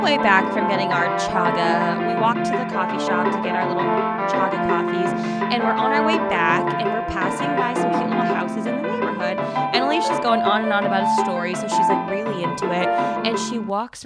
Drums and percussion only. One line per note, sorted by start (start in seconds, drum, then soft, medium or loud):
0.00 high conga medium
0.00 low agogo medium
0.19 low agogo medium
0.37 high conga soft
0.37 low conga medium
0.37 low agogo loud
0.37 claves medium
0.55 high conga soft
0.55 low conga medium
0.73 high conga medium
0.73 low timbale medium
0.73 low agogo medium
0.91 high conga medium
0.91 low agogo loud
0.91 claves medium
1.09 high conga soft
1.09 low agogo medium
1.28 high conga soft
1.45 high conga medium
1.45 low agogo loud
1.45 claves medium
1.63 low agogo medium
1.81 high conga soft
1.81 low agogo loud
1.81 claves medium
1.99 high conga soft
2.17 high conga medium
2.17 low agogo medium
2.35 high conga medium
2.35 low agogo medium
2.53 cowbell loud
2.53 high conga soft
2.53 low agogo loud
2.53 claves medium
2.72 high conga soft
2.89 cowbell medium
2.89 high conga medium
2.89 low agogo medium
3.07 low agogo medium
3.25 cowbell loud
3.25 high conga soft
3.25 low conga medium
3.25 low agogo loud
3.25 claves medium
3.43 cowbell medium
3.43 high conga soft
3.61 cowbell medium
3.61 high conga medium
3.61 low timbale medium
3.61 low agogo medium
3.79 high conga medium
3.79 low agogo loud
3.79 claves medium
3.97 cowbell loud
3.97 high conga soft
3.97 low agogo medium
4.16 high conga soft
4.33 cowbell medium
4.33 high conga loud
4.33 low agogo loud
4.33 claves medium
4.51 low agogo medium
4.69 cowbell loud
4.69 high conga soft
4.69 low agogo loud
4.69 claves medium
4.88 high conga soft
5.05 cowbell medium
5.05 high conga medium
5.05 low timbale medium
5.05 low agogo medium
5.23 cowbell medium
5.23 low agogo medium
5.41 cowbell loud
5.41 high conga soft
5.41 low agogo loud
5.41 claves medium
5.60 high conga soft
5.77 cowbell medium
5.77 high conga medium
5.77 low agogo medium
5.95 low agogo medium
6.13 cowbell loud
6.13 high conga soft
6.13 low conga medium
6.13 low agogo loud
6.13 claves medium
6.31 cowbell medium
6.31 high conga soft
6.49 cowbell medium
6.49 high conga medium
6.49 low timbale medium
6.49 low agogo medium
6.67 high conga medium
6.67 low agogo loud
6.67 claves medium
6.85 cowbell loud
6.85 high conga soft
6.85 low agogo medium
7.04 high conga soft
7.21 cowbell medium
7.21 high conga medium
7.21 low agogo loud
7.21 claves medium
7.39 high conga medium
7.39 low agogo medium
7.57 cowbell loud
7.57 low agogo loud
7.57 claves medium
7.76 low conga loud
7.76 high timbale medium
7.94 cowbell medium
7.94 low conga medium
7.94 high timbale medium
7.94 low agogo medium
8.12 cowbell medium
8.12 low conga medium
8.12 low timbale loud
8.12 low agogo medium
8.29 cowbell loud
8.29 high conga soft
8.29 low agogo loud
8.48 high conga soft
8.66 cowbell medium
8.66 high conga medium
8.66 low agogo medium
8.84 low agogo medium
9.02 cowbell loud
9.02 high conga soft
9.02 low conga medium
9.02 low agogo loud
9.20 cowbell medium
9.20 high conga soft
9.38 cowbell medium
9.38 high conga medium
9.38 low timbale medium
9.38 low agogo medium
9.56 high conga medium
9.56 low agogo loud
9.74 cowbell loud
9.74 high conga soft
9.74 low agogo medium
9.92 high conga soft
10.10 cowbell medium
10.10 high conga medium
10.10 low agogo loud
10.28 low agogo medium
10.46 cowbell loud
10.46 high conga soft
10.46 low agogo loud
10.64 high conga soft
10.81 cowbell medium
10.81 high conga medium
10.81 low agogo medium
11.00 cowbell medium
11.00 low agogo medium
11.18 cowbell loud
11.18 high conga soft
11.18 low agogo loud
11.36 high conga soft
11.54 cowbell medium
11.54 high conga medium
11.54 low agogo medium
11.72 low agogo medium
11.90 cowbell loud
11.90 high conga soft
11.90 low conga medium
11.90 low agogo loud
12.08 cowbell medium
12.08 high conga soft
12.26 cowbell medium
12.26 high conga medium
12.26 low agogo medium
12.44 high conga medium
12.44 low agogo loud
12.62 cowbell loud
12.62 high conga soft
12.62 low agogo medium
12.80 high conga soft
12.98 cowbell medium
12.98 high conga medium
12.98 low agogo loud
13.16 low agogo medium
13.34 cowbell medium
13.34 high conga soft
13.34 low agogo loud
13.52 high conga soft